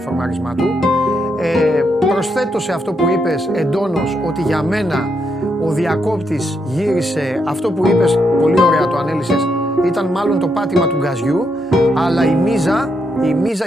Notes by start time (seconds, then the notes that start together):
Already playing: A#3 C#4 D#5 F#5 A#5
0.10 F2
0.58 C3 G#4
0.83 C5
1.06 G#3
1.55 C4 A#4
2.02 G#3 G#4
2.99 C4 F4
3.48 G#3
3.96 C#2 G#4
4.45 G#2
4.93 C#3 G#4
5.42 G#3
5.90 G#2
6.39 D#3
6.86 C4
7.35 D#4
7.83 A#1 A#2 A#4
8.32 C#4
8.57 C5
8.80 F4
9.29 C#4 C#5
9.77 F4
10.25 C#4
10.74 F4 C#5
11.22 C#4
11.71 C2 C3 A#4
12.19 C4 G#4
12.67 D#4
13.16 C4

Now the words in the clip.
φορμάρισμά του. Ε, προσθέτω σε αυτό που είπες εντόνως ότι για μένα ο διακόπτης γύρισε αυτό που είπες πολύ ωραία το ανέλησες ήταν μάλλον το πάτημα του γκαζιού αλλά η μίζα, η μίζα